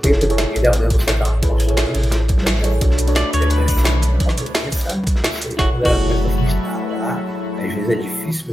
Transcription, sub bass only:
\new Staff \with { instrumentName = "Sub bass" } { \clef bass \time 4/4 \key fis \minor \tempo 4 = 173 fis,,4~ fis,,16 r16 a,,2~ a,,8~ | a,,4~ a,,16 r16 a,,2~ a,,8 | b,,4~ b,,16 r16 d,4~ d,16 b,,4~ b,,16 | r1 |
fis,,16 r8 fis,,2~ fis,,16 r4 | r1 | }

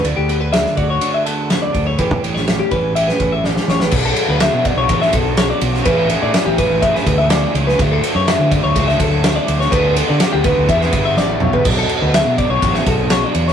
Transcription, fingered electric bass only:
\new Staff \with { instrumentName = "Fingered electric bass" } { \clef bass \time 4/4 \key b \minor \tempo 4 = 124 d,16 d,4~ d,16 d,8 r4. d,8 | a,,16 e,16 a,,4 a,,4 a,,4 a,,8 | b,,8 r16 d,8 b,8 b,,16 a,,8 b,,4 b,,8 | a,,8. a,16 r16 a,,8 a,,8 r16 d,4 cis,8 |
d,8 r16 fis,8 d8 d,16 cis,8 d,4 d,8 | d,8. d16 r16 d,8 d,16 e,8 g,,8 a,,8 b,,8 | b,,8 r16 d,8 b,8 b,,16 a,,8 b,,4 e,8 | }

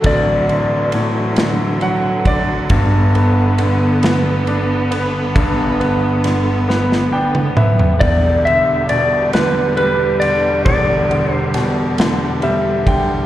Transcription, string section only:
\new Staff \with { instrumentName = "String section" } { \clef bass \time 6/8 \key g \major \tempo 4. = 45 <d e fis>2. | <g, b>2.~ | <g, b>2. | <e, d g>2.~ |
<e, d g>2. | }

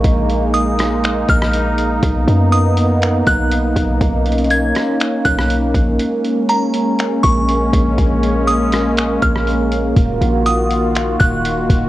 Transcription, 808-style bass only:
\new Staff \with { instrumentName = "808-style bass" } { \clef bass \time 4/4 \key bes \phrygian \tempo 4 = 121 bes,,2~ bes,,8 bes,,4. | b,,8 fis,2 b,,4 b,,8 | b,,4. r4 b,,4 ais,,8 | r2 r8 bes,,4 bes,,8 |
bes,,2~ bes,,8 bes,,4. | ees,,8 bes,,2 ees,,4 ees,,8 | }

